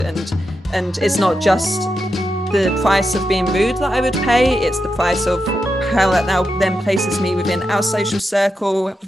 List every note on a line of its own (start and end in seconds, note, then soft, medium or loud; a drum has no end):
0.15 snare medium
0.15 hi-hat pedal medium
0.32 floor tom loud
0.48 floor tom medium
0.65 1.14 F#2 medium
0.65 kick medium
0.65 crash medium
1.01 1.15 C#4 medium
1.14 1.31 A2 medium
1.14 1.50 D#4 medium
1.14 snare medium
1.14 hi-hat pedal medium
1.14 ride medium
1.31 1.48 F#2 medium
1.47 1.63 E2 medium
1.47 1.65 E4 medium
1.47 ride soft
1.64 2.13 G#2 medium
1.64 1.99 F#4 medium
1.64 ride soft
1.96 snare soft
1.96 ride soft
2.00 2.07 F#4 medium
2.13 2.62 F#2 medium
2.13 snare medium
2.13 hi-hat pedal medium
2.13 ride medium
2.17 2.50 F#4 medium
2.46 ride soft
2.51 2.57 G#4 medium
2.63 3.12 B1 medium
2.63 2.94 A3 medium
2.63 2.95 D4 medium
2.63 2.95 E4 medium
2.63 ride medium
2.68 3.00 A4 medium
3.00 4.11 F#4 medium
3.13 3.62 A1 medium
3.13 snare medium
3.13 hi-hat pedal soft
3.13 ride medium
3.46 3.63 E3 soft
3.46 3.63 G#3 soft
3.46 3.63 D4 soft
3.46 3.63 F#4 medium
3.46 snare soft
3.46 ride medium
3.63 4.12 G#1 medium
4.13 4.62 F#1 medium
4.13 4.44 E3 medium
4.13 4.44 G#3 medium
4.13 4.44 D4 medium
4.13 4.44 F#4 medium
4.13 snare medium
4.13 hi-hat pedal medium
4.13 ride medium
4.17 4.49 F#4 medium
4.45 kick medium
4.45 ride medium
4.51 4.95 G#4 medium
4.63 5.11 A1 medium
4.96 kick soft
5.00 5.48 A4 loud
5.12 5.44 A#1 medium
5.12 snare medium
5.12 hi-hat pedal medium
5.12 ride medium
5.46 5.54 A#1 soft
5.46 6.10 A3 medium
5.46 6.10 C#4 soft
5.46 6.10 G#4 medium
5.46 5.65 A4 medium
5.46 6.10 B4 medium
5.46 ride soft
5.62 6.11 B1 medium
5.62 5.95 C#5 medium
5.62 ride soft
5.98 6.13 B4 medium
6.12 6.61 C#2 medium
6.12 snare medium
6.12 hi-hat pedal medium
6.12 ride medium
6.16 6.48 G#4 medium
6.45 ride soft
6.49 6.65 F#4 medium
6.62 7.11 G#2 medium
6.62 6.80 F#4 medium
6.62 ride medium
6.96 7.11 G#3 medium
6.96 7.11 C4 medium
6.96 7.11 F#4 medium
6.96 7.48 G#4 medium
6.96 7.12 A4 medium
7.11 7.61 F#2 medium
7.11 snare medium
7.11 hi-hat pedal medium
7.11 ride medium
7.45 8.09 A4 medium
7.45 snare medium
7.45 ride medium
7.62 8.11 A2 medium
8.12 8.20 G#2 medium
8.12 snare medium
8.12 hi-hat pedal soft
8.12 ride medium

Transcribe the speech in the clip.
And, and it's not just the price of being rude that I would pay. It's the price of how that now then places me within our social circle.